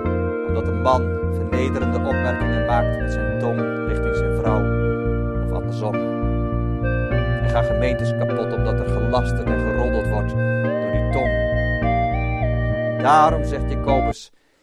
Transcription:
<<
  \new Staff \with { instrumentName = "Soft synth lead" } { \time 4/4 \key ees \lydian \tempo 4 = 102 bes'2. r8 c''8 | d''8 ees''8 c''4 bes'8. bes'8. bes'8~ | bes'4. r2 c''8 | d''8 d''4. b'4 b'4 |
c''4. c''8 ees''8. f''16 ees''8 ees''8 | f''8 g''8 ees''4 d''8. r8. f''8 | }
  \new Staff \with { instrumentName = "Synth keys" } { \time 4/4 \key ees \lydian << { r2 r8 ees''8 f''8 bes''8 | bes,4. r2 bes,8~ | bes,4 r2. | bes,4. r2 r8 |
bes,4. r2 r8 | bes,4. r2 bes,8 | } \\ { <bes ees' f' c''>4. r4 <bes ees' f' c''>4 r8 | <bes ees' g' d''>4. r8 <bes ees' g' d''>4. <bes d' f' d''>8~ | <bes d' f' d''>4 r4 <bes d' f' d''>4. r8 | <b, f' g' des'' d''>4. r8 <b f' g' d''>4. r8 |
<bes ees' g' c''>4. r8 <bes ees' g' c''>4. r8 | <bes ees' g' d''>4. r8 <bes ees' g' d''>4. <bes d' f' d''>8 | } >> }
  \new Staff \with { instrumentName = "Fingered electric bass" } { \clef bass \time 4/4 \key ees \lydian f,8 r16 f,16 f,8 f,8 f,8 f,8 f,8 f,8 | bes,,8 bes,,8 bes,,8 bes,8. r16 bes,,8 bes,,8 bes,,8~ | bes,,8 bes,,8 bes,,8 bes,8. r16 bes,,8 bes,,8 bes,,8 | bes,,8 bes,,8 bes,,8 bes,8. r16 bes,,8 bes,,8 bes,,8 |
bes,,8 bes,,8 bes,,8 bes,8. r16 bes,,8 bes,,8 bes,,8 | bes,,8 bes,,8 bes,,8 bes,8. r16 bes,,8 bes,,8 bes,,8 | }
>>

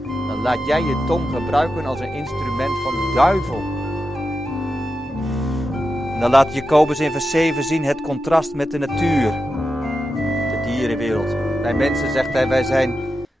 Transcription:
<<
  \new Staff \with { instrumentName = "Flute" } { \time 7/8 \key f \major \tempo 4 = 95 c'''2 a''4 g''8 | c'''2 a''4 g''8 | a''4. r8 g''4. | a''2. r8 |
g''4 r8 f''8 e''4 d''8 | d''4 e''4 g''4 r8 | }
  \new Staff \with { instrumentName = "Marimba" } { \time 7/8 \key f \major c'4 a8 c'8 f'4 g'8 | g'8 f'8 e'4 d'8 f'8 d'8 | c'4 a8 c'8 f'4 g'8 | g'8 f'8 e'4 d'8 f'8 d'8 |
d'4 c'8 bes8 d'4 d'8 | f'8 e'8 d'4 e'8 f'8 f'8 | }
  \new Staff \with { instrumentName = "Double bass" } { \clef bass \time 7/8 \key f \major g,,4 c,4 g,,4. | g,,4 c,4 g,,4. | g,,4 c,4 g,,4. | r2. r8 |
g,,4 d,4 g,,4. | g,,4 d,4 g,,4. | }
>>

